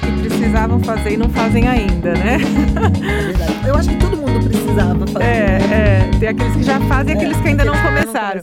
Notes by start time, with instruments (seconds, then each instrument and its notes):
0.02 fingered electric bass C#2, tine electric piano D#3 G#3 B3 C#4 F#4, clean electric guitar F#3 B3 D#4 G#4, closed hi-hat
0.16 muted clean electric guitar stroke, closed hi-hat
0.29 tine electric piano D#3 G#3 B3 C#4 F#4, muted fingered electric bass stroke, snare, closed hi-hat
0.43 fingered electric bass C#2, clean electric guitar B3 D#4 G#4, closed hi-hat
0.55 muted clean electric guitar stroke, kick, closed hi-hat
0.70 fingered electric bass F#2, muted clean electric guitar stroke
0.82 muted clean electric guitar stroke, muted fingered electric bass stroke, closed hi-hat
0.96 fingered electric bass C#2, clean electric guitar F#3 B3 D#4 G#4, closed hi-hat
1.09 tine electric piano D#3 G#3 B3 C#4 D#4, muted clean electric guitar stroke, closed hi-hat
1.23 fingered electric bass C#2, muted clean electric guitar stroke, kick
1.34 tine electric piano D#3 G#3 B3 C#4 F4, clean electric guitar F#3 B3 D#4 G#4, snare, closed hi-hat
1.49 fingered electric bass G#1, closed hi-hat
1.62 fingered electric bass C#3, muted clean electric guitar stroke, kick, open hi-hat
1.76 clean electric guitar B3 D#4 G#4, kick, closed hi-hat
1.89 fingered electric bass C#2, kick, closed hi-hat
2.02 tine electric piano D#3 G#3 B3 C#4 F#4, muted clean electric guitar stroke, muted fingered electric bass stroke
2.14 fingered electric bass C#2, clean electric guitar F#3 B3 D#4 G#4, closed hi-hat
2.29 tine electric piano D#3 G#3 B3 C#4 G#4, muted clean electric guitar stroke, closed hi-hat
2.41 tine electric piano D#3 G#3 B3 C#4 D#4, muted fingered electric bass stroke, snare, closed hi-hat
2.56 fingered electric bass C#2, clean electric guitar B3 D#4 G#4, snare
2.68 muted clean electric guitar stroke, kick, closed hi-hat
2.82 fingered electric bass F#2, muted clean electric guitar stroke, closed hi-hat
2.94 muted clean electric guitar stroke, muted fingered electric bass stroke, closed hi-hat
3.09 fingered electric bass C#2, clean electric guitar F#3 B3 D#4 G#4, closed hi-hat
3.20 muted clean electric guitar stroke, closed hi-hat
3.35 fingered electric bass C#2, muted clean electric guitar stroke, kick, snare, closed hi-hat
3.47 clean electric guitar F#3 B3 D#4 G#4, snare, closed hi-hat
3.62 fingered electric bass G#1, closed hi-hat
3.73 fingered electric bass D#2, tine electric piano D#3 G#3 B3 C#4 F4, muted clean electric guitar stroke, kick, open hi-hat
3.88 clean electric guitar B3 D#4 G#4, kick, closed hi-hat
4.00 fingered electric bass G#1, clean electric guitar F#3 C#4 D#4 A#4, kick, closed hi-hat
4.14 muted clean electric guitar stroke, closed hi-hat
4.27 fingered electric bass G#1, tine electric piano D#3 G#3 A#3 C#4 F#4, clean electric guitar F#3 C#4 D#4 A#4, closed hi-hat
4.41 closed hi-hat
4.53 tine electric piano D#3 G#3 A#3 C#4 G#4, snare, closed hi-hat
4.67 fingered electric bass G#1, clean electric guitar C#4 D#4 A#4, closed hi-hat
4.80 muted clean electric guitar stroke, kick, snare, closed hi-hat
4.94 fingered electric bass C#2, muted clean electric guitar stroke
5.07 muted clean electric guitar stroke, muted fingered electric bass stroke, closed hi-hat
5.21 fingered electric bass G#1, clean electric guitar F#3 C#4 D#4 A#4, snare, closed hi-hat
5.33 tine electric piano D#3 G#3 A#3 C#4 F4, muted clean electric guitar stroke, closed hi-hat
5.48 fingered electric bass G#1, muted clean electric guitar stroke, kick
5.60 tine electric piano D#3 G#3 A#3 C#4 F#4, clean electric guitar F#3 C#4 D#4 A#4, snare, closed hi-hat
5.74 fingered electric bass D#2, closed hi-hat
5.86 fingered electric bass G#2, muted clean electric guitar stroke, kick, open hi-hat
6.00 clean electric guitar C#4 D#4 A#4, kick, closed hi-hat
6.13 fingered electric bass G#1, kick, closed hi-hat
6.27 tine electric piano D#3 G#3 A#3 C#4 F#4, muted clean electric guitar stroke
6.39 fingered electric bass G#1, clean electric guitar F#3 C#4 D#4 A#4, closed hi-hat
6.54 tine electric piano D#3 G#3 A#3 C#4 D#4, muted clean electric guitar stroke, closed hi-hat
6.66 tine electric piano D#3 G#3 A#3 C#4 G#4, snare, closed hi-hat
6.80 fingered electric bass G#1, clean electric guitar C#4 D#4 A#4, snare
6.93 kick, closed hi-hat
7.07 fingered electric bass C#2, muted clean electric guitar stroke, closed hi-hat
7.19 muted clean electric guitar stroke, closed hi-hat
7.33 fingered electric bass G#1, clean electric guitar F#3 C#4 D#4 A#4, closed hi-hat
7.45 fingered electric bass G#1, muted clean electric guitar stroke, closed hi-hat
7.60 muted clean electric guitar stroke, kick, snare, closed hi-hat
7.72 fingered electric bass A#1, clean electric guitar F#3 C#4 D#4 A#4, muted trumpet G#4, snare
7.98 fingered electric bass C2, tine electric piano D#3 G#3 A#3 C#4 F#4, muted clean electric guitar stroke, snare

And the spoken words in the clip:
que precisavam fazer e não fazem ainda, né? É verdade. Eu acho que todo mundo precisava fazer, É, né? é, tem aqueles que já fazem e É, aqueles que ainda não aqueles que começaram.